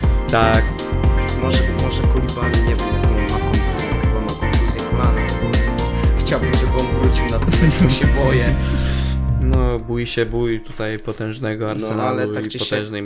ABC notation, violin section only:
X:1
M:4/4
L:1/16
Q:"Swing 16ths" 1/4=120
K:Cdor
V:1 name="Violin section"
z8 z3 c z2 B z | z6 F z3 G2 G2 z2 | z8 z3 c z2 B z | z3 G G B4 z6 z |
z16 | z16 |]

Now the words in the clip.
tak, może, może Kulibali, nie wiem jaką on ma kontuzję, on chyba ma kontuzję kolana, ale może... chciałbym, żeby on wrócił na ten mecz, bo się boję. No, bój się, bój tutaj potężnego arsenalu no, tak i potężnej się...